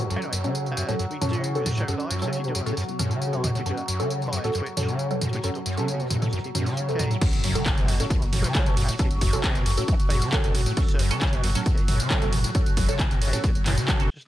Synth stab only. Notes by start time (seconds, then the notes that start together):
0.10 F#3 C#4 A4
0.44 F#3 C#4 A4
0.88 F#3 C#4 A4
1.21 F#3 C#4 A4
1.55 F#3 C#4 A4
1.88 F#3 C#4 A4
2.22 F#3 C#4 A4
2.66 F#3 C#4 A4
2.99 F#3 C#4 A4
3.33 F#3 C#4 A4
3.66 F#3 C#4 A4
4.00 F#3 C#4 A4
4.44 F#3 C#4 A4
4.77 F#3 C#4 A4
5.11 F#3 C#4 A4
5.44 F#3 C#4 A4
5.77 F#3 C#4 A4
6.22 F#3 C#4 A4
6.55 F#3 C#4 A4
6.88 F#3 C#4 A4
7.21 F#3 C#4 A4
7.55 F#3 C#4 A4
8.00 F#3 C#4 A4
8.55 F#3 C#4 A4
8.66 F#3 C#4 A4
8.99 F#3 C#4 A4
9.33 F#3 C#4 A4
9.77 F#3 C#4 A4
10.32 F#3 C#4 A4
10.44 F#3 C#4 A4
10.77 F#3 C#4 A4
11.11 F#3 C#4 A4
11.55 F#3 C#4 A4
12.10 F#3 C#4 A4
12.22 F#3 C#4 A4
12.55 F#3 C#4 A4
12.89 F#3 C#4 A4
13.33 F#3 C#4 A4
13.88 F#3 C#4 A4
14.00 F#3 C#4 A4